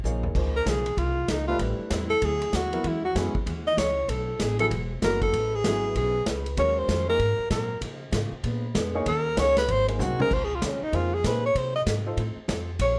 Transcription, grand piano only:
0.05 0.34 A#3 soft
0.05 0.35 D#4 soft
0.05 0.35 G#4 medium
0.05 0.36 C#5 medium
0.36 0.82 A#3 medium
0.36 0.83 D#4 soft
0.36 0.83 G#4 soft
0.36 0.83 C5 medium
1.48 1.58 A3 medium
1.48 1.59 D4 medium
1.48 1.59 G4 medium
1.48 1.59 B4 medium
1.60 2.07 A3 medium
1.60 2.07 D4 medium
1.60 2.07 G4 soft
1.60 2.07 B4 medium
2.73 2.83 F#3 medium
2.73 2.83 B3 medium
2.73 2.84 E4 medium
2.73 2.84 A#4 medium
3.16 3.33 F#3 medium
3.16 3.33 B3 medium
3.16 3.33 E4 medium
3.16 3.34 G#4 medium
4.59 4.70 F#3 medium
4.59 4.70 B3 medium
4.59 4.70 E4 medium
4.59 4.70 G#4 medium
5.02 5.33 F#3 medium
5.02 5.33 B3 soft
5.02 5.34 E4 soft
5.02 5.34 F#4 medium
5.64 6.11 F#3 medium
5.64 6.11 B3 soft
5.64 6.12 E4 medium
5.64 6.12 G#4 medium
6.58 7.04 G#3 medium
6.58 7.05 C#4 medium
6.58 7.05 F#4 medium
6.58 7.05 A#4 medium
7.08 7.19 A#3 medium
7.08 7.19 D#4 medium
7.08 7.19 G#4 medium
7.08 7.19 A#4 medium
8.94 9.05 A#3 medium
8.94 9.06 D#4 medium
8.94 9.06 G#4 medium
8.94 9.06 C#5 medium
9.37 9.55 A#3 medium
9.37 9.55 D#4 medium
9.37 9.56 G#4 medium
9.37 9.55 C#5 medium
9.88 10.17 A#3 medium
9.88 10.17 D#4 medium
9.88 10.18 G#4 medium
9.88 10.18 C5 medium
10.20 10.30 C#3 medium
10.20 10.30 A#3 medium
10.20 10.30 D#4 medium
10.20 10.31 G#4 medium
10.20 10.31 C5 medium
10.93 11.10 A#3 medium
10.93 11.11 D#4 medium
10.93 11.11 G#4 medium
10.93 11.11 C5 medium
11.25 11.42 A#3 medium
11.25 11.42 D#4 medium
11.25 11.42 G#4 soft
11.25 11.43 C5 medium
12.06 12.17 D#4 medium
12.06 12.17 F4 medium
12.06 12.17 A4 medium
12.06 12.17 C5 medium

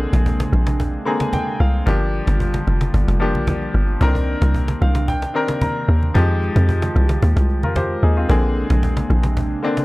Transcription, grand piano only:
0.00 0.58 D3 medium
0.00 0.58 A#3 medium
0.00 0.59 C4 medium
0.00 0.59 G#4 loud
1.05 1.71 D3 medium
1.05 1.71 A#3 medium
1.05 1.71 C4 medium
1.05 1.72 G#4 medium
1.05 1.19 A#5 medium
1.21 1.32 G#5 medium
1.33 1.58 G5 medium
1.60 1.85 F5 medium
1.86 2.72 F3 medium
1.86 2.73 A#3 medium
1.86 2.73 D4 medium
1.86 2.73 G4 loud
3.20 3.85 F3 medium
3.20 3.85 A#3 medium
3.20 3.86 D4 medium
3.20 3.86 G4 medium
4.00 4.07 D3 medium
4.00 4.87 C4 medium
4.00 4.87 D4 medium
4.00 4.88 A#4 loud
4.07 4.90 D#3 medium
4.82 5.06 F5 medium
5.08 5.58 G5 medium
5.34 5.99 D#3 medium
5.34 6.00 C4 medium
5.34 6.00 D4 medium
5.34 6.00 A#4 medium
5.62 6.12 A#5 medium
6.14 7.01 F3 medium
6.14 7.01 G#3 medium
6.14 7.01 D#4 medium
6.14 7.02 G4 loud
7.64 7.76 F4 medium
7.64 7.76 A#4 medium
7.76 8.02 G4 medium
7.76 8.02 C5 medium
8.03 8.16 D#4 medium
8.03 8.16 G#4 medium
8.17 8.29 C4 medium
8.17 8.42 F4 medium
8.29 9.15 D3 medium
8.29 9.15 A#3 medium
8.29 9.16 C4 medium
8.29 9.16 G#4 loud
9.62 9.84 D3 medium
9.62 9.84 A#3 medium
9.62 9.84 C4 medium
9.62 9.84 D4 medium

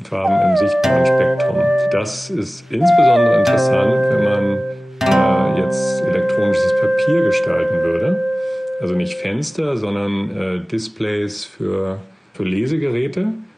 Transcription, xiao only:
0.24 0.59 F5 medium
0.24 0.28 G5 medium
0.58 0.88 D5 medium
0.89 1.33 C5 medium
1.37 1.52 D5 medium
1.53 1.97 D5 medium
2.81 3.17 F5 medium
3.16 3.54 D5 medium
3.54 4.71 C5 medium
3.54 3.59 D5 medium
5.13 9.25 C5 medium

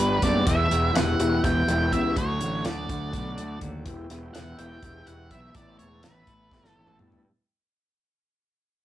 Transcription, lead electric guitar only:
0.00 0.25 B4 loud
0.23 0.47 D5 medium
0.47 0.92 E5 loud
0.96 1.41 F#5 loud
1.44 1.94 G5 loud
1.93 2.17 E5 medium
2.17 2.66 C#5 medium
2.66 3.58 D5 medium
4.34 4.58 F#5 loud
4.59 5.07 G5 loud
5.07 5.30 F#5 loud
5.31 5.55 E5 loud
5.56 5.78 D5 loud
5.79 6.04 C#5 medium
6.03 6.68 B4 medium
6.68 6.96 A4 medium

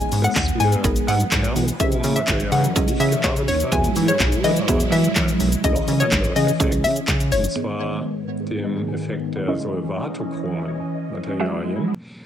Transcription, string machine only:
0.00 1.78 G#3 medium
0.00 1.78 B3 medium
1.80 3.70 E3 medium
1.80 3.70 C#4 medium
3.72 5.62 F#3 medium
3.72 5.62 G#3 medium
3.72 5.62 E4 medium
5.64 7.54 E3 medium
5.64 7.54 C#4 medium
5.64 7.54 D#5 loud
7.56 9.46 G#2 medium
7.56 9.46 D#3 medium
7.56 9.46 B3 medium
9.48 11.38 E3 medium
9.48 11.38 C#4 medium
9.48 11.38 D#5 medium
11.40 11.95 F#3 medium
11.40 11.95 G#3 medium
11.40 11.95 E4 medium

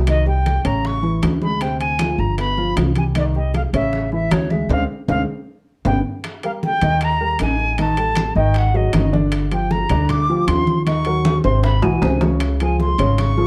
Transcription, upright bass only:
0.00 0.59 C2 medium
0.65 1.19 A1 medium
1.23 2.13 D2 medium
2.18 2.73 G1 medium
2.76 3.67 C2 medium
3.73 4.28 A1 medium
4.32 4.68 D2 medium
4.69 4.84 D2 loud
5.08 5.23 D2 medium
5.85 6.00 G1 medium
6.82 7.36 D#2 medium
7.40 8.30 A1 medium
8.35 8.90 G#1 medium
8.93 9.84 G1 medium
9.90 10.44 D2 medium
10.48 11.38 D#2 medium
11.44 11.80 G#1 medium
11.82 12.01 B1 medium
12.02 12.93 C#2 medium
12.99 13.46 G#1 medium

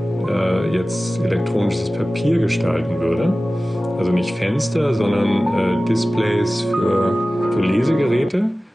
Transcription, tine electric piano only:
0.00 0.11 A#3 medium
0.00 0.12 C#4 medium
0.00 0.13 G#4 medium
0.10 1.33 F3 medium
0.10 1.34 A#3 medium
0.15 1.35 C#4 medium
0.15 1.37 A#4 medium
1.35 1.54 F3 medium
1.35 1.57 A#3 medium
1.35 1.58 C#4 medium
1.39 1.59 G#4 loud
1.56 3.13 F3 medium
1.56 3.16 A#3 medium
1.61 3.17 C#4 medium
1.61 3.19 G#4 medium
3.15 3.73 F3 medium
3.15 3.74 A#3 medium
3.20 3.75 C#4 medium
3.20 3.77 G#4 medium
3.74 4.29 F3 medium
3.74 4.31 A#3 medium
3.79 4.32 C#4 medium
3.79 4.33 A#4 medium
4.98 5.19 A#2 medium
4.98 5.21 F3 medium
4.98 5.21 G#3 medium
4.98 5.22 C#4 medium
4.98 5.22 G#4 medium
5.20 6.77 A#2 medium
5.20 6.79 F3 medium
5.20 6.81 G#3 medium
5.26 6.82 C#4 medium
5.26 6.83 G#4 medium
6.78 7.36 A#2 medium
6.78 7.38 F3 medium
6.78 7.38 G#3 medium
6.84 7.39 C#4 medium
6.84 7.40 G#4 medium
7.37 8.29 A#2 medium
7.37 8.29 F3 medium
7.37 8.29 G#3 medium
7.43 8.29 C#4 medium
7.43 8.29 A#4 medium

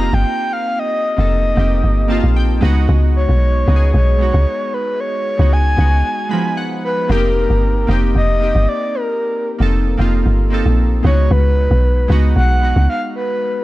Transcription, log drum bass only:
0.00 0.11 F1 loud
0.13 0.25 G1 loud
1.18 1.55 F1 loud
1.57 1.82 F1 loud
1.84 2.21 G1 medium
2.24 2.60 A#1 medium
2.63 2.87 C#2 loud
2.89 3.27 C#2 loud
3.29 3.66 B1 medium
3.68 3.93 C#2 loud
3.94 4.32 B1 loud
4.34 4.46 C#2 loud
5.39 5.76 C#2 loud
5.78 6.03 C#2 loud
7.10 7.48 F1 loud
7.50 7.87 G1 medium
7.89 8.14 F1 loud
8.15 8.53 F1 loud
8.55 8.67 G1 medium
9.60 9.97 F1 loud
9.99 10.24 F1 loud
10.26 10.63 G1 medium
10.66 11.02 A#1 medium
11.05 11.29 C#2 loud
11.31 11.69 C#2 loud
11.71 12.08 B1 loud
12.10 12.35 C#2 loud
12.36 12.74 B1 medium
12.76 12.88 C#2 medium

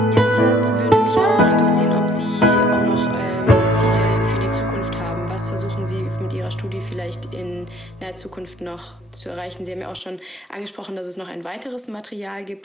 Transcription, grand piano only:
0.00 0.84 A2 medium
0.00 0.33 A3 medium
0.00 0.33 B3 medium
0.00 0.33 E4 medium
0.00 0.33 B4 medium
0.37 1.33 A3 medium
0.37 1.34 B3 medium
0.37 1.34 E4 medium
0.37 1.34 D5 medium
1.38 2.92 E3 medium
1.38 2.37 G#3 medium
1.38 2.37 B3 medium
1.38 2.37 E4 medium
1.38 2.38 B4 medium
2.41 3.43 G#3 medium
2.41 3.43 B3 medium
2.41 3.43 E4 medium
2.41 3.43 B4 medium
3.46 8.37 A1 medium
3.46 8.35 A3 medium
3.46 8.37 E4 medium
3.46 8.39 C#5 medium

